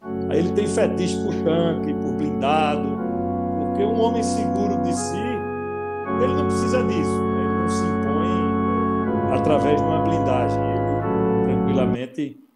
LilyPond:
<<
  \new Staff \with { instrumentName = "Pipe organ" } { \time 3/4 \key fis \minor \tempo 4 = 61 r2. | r2 gis'4 | cis''2 cis''4 | b'2 a'8 r8 | }
  \new Staff \with { instrumentName = "Pipe organ" } { \time 3/4 \key fis \minor <fis,, fis, a cis' fis'>2. | <fis,, fis, b cis' eis'>2 r4 | <fis,, fis, a cis' fis'>2. | <gis,, gis, gis cis' eis'>2 <a,, a, fis cis' fis'>4 | }
>>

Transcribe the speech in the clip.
aí ele tem fetiche por tanque, por blindado, porque um homem seguro de si, ele não precisa disso, né? Ele não se impõe é, através de uma blindagem, ele tranquilamente